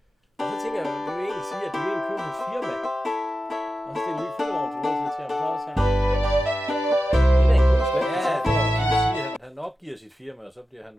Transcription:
0.39 cavaquinho D4 G4 B4 D5
0.84 cavaquinho D4 G4 B4 D5
1.07 cavaquinho G4 B4 D5
1.29 cavaquinho D4 G4 B4 D5
1.51 cavaquinho G4 B4 D5
1.74 cavaquinho E4 G4 C5 E5
2.17 cavaquinho E4 G4 C5 E5
2.39 cavaquinho G4 C5 E5
2.62 cavaquinho E4 G4 C5 E5
2.83 cavaquinho G4 C5 E5
3.05 cavaquinho E4 A4 C#5 E5
3.50 cavaquinho E4 A4 C#5 E5
3.95 cavaquinho E4 A4 C#5 E5
4.18 cavaquinho A4 C#5 E5
4.39 cavaquinho D4 A4 D5 F#5
4.83 cavaquinho D4 A4 D5 F#5
5.06 cavaquinho A4 D5 F#5
5.29 cavaquinho D4 A4 D5 F#5
5.76 upright bass G1, cavaquinho D4 G4 B4 D5, violin section B4
6.14 violin section D5
6.23 cavaquinho D4 G4 B4 D5
6.47 violin section E5
6.68 cavaquinho D4 G4 B4 D5, violin section D5
6.90 cavaquinho G4 B4 D5
7.13 upright bass C2, cavaquinho E4 G4 C5 E5, violin section C5
7.56 cavaquinho E4 G4 C5 E5, violin section C5
7.80 cavaquinho G4 C5 E5
8.01 cavaquinho E4 G4 C5 E5
8.23 cavaquinho G4 C5 E5
8.45 upright bass A1, cavaquinho E4 A4 C#5 E5, violin section E5
8.81 violin section F#5
8.91 cavaquinho E4 A4 C#5 E5
9.14 violin section E5

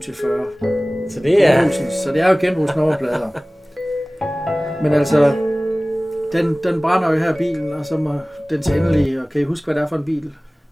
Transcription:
Already playing: upright piano A3 B4 C#5 G#5
0.19 vibraphone G#4
0.61 upright piano A3 G#4 B4 C#5, vibraphone B4
1.48 upright piano F#3 E4 G#4
1.52 upright piano A4 B4, vibraphone C#5
3.77 vibraphone B4
4.21 upright piano C#5 G#5
4.47 upright piano B4 E5
4.91 upright piano G#4 C#5
5.09 upright piano A3 B4 G#5, vibraphone A4
5.15 upright piano C#5
7.36 vibraphone C#5
8.65 upright bass F#1, upright piano F#3 E4 G#4, vibraphone C#5, cajon bass
8.70 upright piano A4 B4
8.95 cajon slap

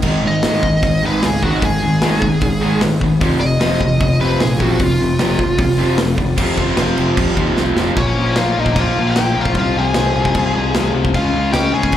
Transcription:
0.02 picked electric bass G#1, overdriven electric guitar G#2 D#3 G#3, kick, crash
0.22 picked electric bass G#1, overdriven electric guitar G#2 D#3
0.27 lead electric guitar D#5
0.42 picked electric bass G#1, overdriven electric guitar G#2 D#3 G#3, snare, open hi-hat
0.62 picked electric bass G#1, overdriven electric guitar G#2 D#3, kick
0.82 picked electric bass G#1, overdriven electric guitar G#2 D#3, kick, open hi-hat
1.02 picked electric bass G#1, overdriven electric guitar G#2 D#3 G#3
1.06 lead electric guitar B4
1.23 picked electric bass C#2, overdriven electric guitar G#2 D#3, lead electric guitar G#4, snare, open hi-hat
1.43 overdriven electric guitar G#2 D#3 G#3, lead electric guitar F#4, kick
1.62 picked electric bass G#1, overdriven electric guitar G#2 D#3, lead electric guitar G#4, kick, open hi-hat
1.82 picked electric bass G#1, overdriven electric guitar G#2 D#3
2.02 picked electric bass G#1, overdriven electric guitar G#2 D#3 G#3, snare, open hi-hat
2.22 overdriven electric guitar G#2 D#3, kick
2.41 picked electric bass G#1, overdriven electric guitar G#2 D#3, kick, open hi-hat
2.61 overdriven electric guitar G#2 D#3 G#3
2.81 picked electric bass G#1, overdriven electric guitar G#2 D#3, snare, open hi-hat
3.01 picked electric bass G#1, overdriven electric guitar G#2 D#3, kick
3.20 picked electric bass F1, overdriven electric guitar F2 C3 F3, kick, open hi-hat
3.39 picked electric bass F1, overdriven electric guitar F2 C3, lead electric guitar D#5
3.60 picked electric bass F1, overdriven electric guitar F2 C3 F3, snare, open hi-hat
3.80 picked electric bass F1, overdriven electric guitar F2 C3, kick
4.01 picked electric bass F1, overdriven electric guitar F2 C3, kick, open hi-hat
4.20 picked electric bass F1, overdriven electric guitar F2 C3 F3, lead electric guitar B4
4.40 picked electric bass A#1, overdriven electric guitar F2 C3, lead electric guitar G#4, snare, open hi-hat
4.59 overdriven electric guitar F2 C3 F3, lead electric guitar F#4, kick
4.79 picked electric bass F1, overdriven electric guitar F2 C3, lead electric guitar F4, kick, open hi-hat
5.00 picked electric bass F1, overdriven electric guitar F2 C3
5.19 picked electric bass F1, overdriven electric guitar F2 C3 F3, snare, open hi-hat
5.39 overdriven electric guitar F2 C3, kick
5.58 picked electric bass F1, overdriven electric guitar F2 C3, kick, open hi-hat
5.78 overdriven electric guitar F2 C3 F3
5.98 picked electric bass F1, overdriven electric guitar F2 C3, snare, open hi-hat
6.18 picked electric bass F1, overdriven electric guitar F2 C3, kick
6.37 picked electric bass F1, overdriven electric guitar F2 C3 F3, kick, crash
6.57 picked electric bass F1, overdriven electric guitar F2 C3 F3, kick, crash
6.76 picked electric bass F1, overdriven electric guitar F2 C3 F3, snare, crash
6.97 picked electric bass F1, overdriven electric guitar F2 C3 F3, crash
7.17 picked electric bass F2, overdriven electric guitar F2 C3 F3, kick, crash
7.37 picked electric bass D#2, overdriven electric guitar F2 C3 F3, kick, crash
7.56 picked electric bass C2, overdriven electric guitar F2 C3 F3, snare
7.76 picked electric bass F1, overdriven electric guitar F2 C3 F3, snare
7.97 picked electric bass A#1, overdriven electric guitar A#2 F3 A#3, lead electric guitar C#4 C#5, kick, crash
8.16 picked electric bass A#1, overdriven electric guitar A#2 F3 A#3
8.36 picked electric bass A#1, overdriven electric guitar A#2 F3 A#3, lead electric guitar F4, snare, crash
8.40 lead electric guitar F5
8.57 picked electric bass A#1, overdriven electric guitar A#2 F3 A#3, lead electric guitar D#4 D#5
8.66 kick
8.76 picked electric bass A#1, overdriven electric guitar A#2 F3 A#3, lead electric guitar F4, kick, crash
8.81 lead electric guitar F5
8.96 picked electric bass A#1, overdriven electric guitar A#2 F3 A#3
9.10 lead electric guitar G4 G5
9.16 picked electric bass A#1, overdriven electric guitar A#2 F3 A#3, snare, crash
9.35 picked electric bass A#1, overdriven electric guitar A#2 F3 A#3
9.41 lead electric guitar F4 F5
9.45 kick
9.54 picked electric bass C2, overdriven electric guitar F2 C3 F3, lead electric guitar F4, kick, crash
9.60 lead electric guitar F5
9.75 picked electric bass C2, overdriven electric guitar F2 C3 F3, lead electric guitar G#4
9.80 lead electric guitar G#5
9.94 picked electric bass C2, overdriven electric guitar F2 C3 F3, snare, crash
10.15 picked electric bass C2, overdriven electric guitar F2 C3 F3
10.25 kick
10.35 picked electric bass C2, overdriven electric guitar F2 C3 F3, kick, crash
10.55 picked electric bass C2, overdriven electric guitar F2 C3 F3
10.75 picked electric bass C2, overdriven electric guitar F2 C3 F3, snare, crash
10.94 picked electric bass C2, overdriven electric guitar F2 C3 F3
11.05 kick
11.14 picked electric bass C#2, overdriven electric guitar C#3 G#3 C#4, lead electric guitar F4 F5, kick, crash
11.33 picked electric bass C#2, overdriven electric guitar C#3 G#3 C#4
11.52 picked electric bass C#2, overdriven electric guitar C#3 G#3 C#4, lead electric guitar G4 G5, snare, crash
11.72 picked electric bass C#2, overdriven electric guitar C#3 G#3 C#4, lead electric guitar G#4 G#5
11.83 kick
11.92 picked electric bass C#2, overdriven electric guitar C#3 G#3 C#4, kick, crash

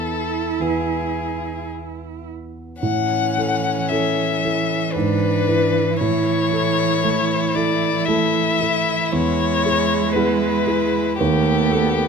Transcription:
Already playing: grand piano E2 B3 E4 B4, cello E4, violin A4
0.60 grand piano E2 B3 E4 B4, violin G#4
2.80 grand piano A2, cello E3, violin C#4 F#5
3.37 grand piano E4 A4
3.89 grand piano C#4 E4 A4, violin E5
4.44 grand piano E4 A4
4.92 grand piano G#2, violin D4 B4
5.48 grand piano E4 B4
5.96 violin E4 C#5
6.01 grand piano A2
6.52 grand piano E4 A4
7.04 grand piano A3 E4 A4
7.55 grand piano E4 A4, violin D5
8.05 grand piano A3 E4 A4, violin E5
8.61 grand piano E4 A4
9.11 grand piano E2, cello G#3, violin C#5
9.65 grand piano E4 G#4
10.13 grand piano B3 E4 G#4, violin B4
10.67 grand piano E4 G#4
11.17 grand piano D#2, cello A3, violin B3 G4
11.71 grand piano F#4 A4

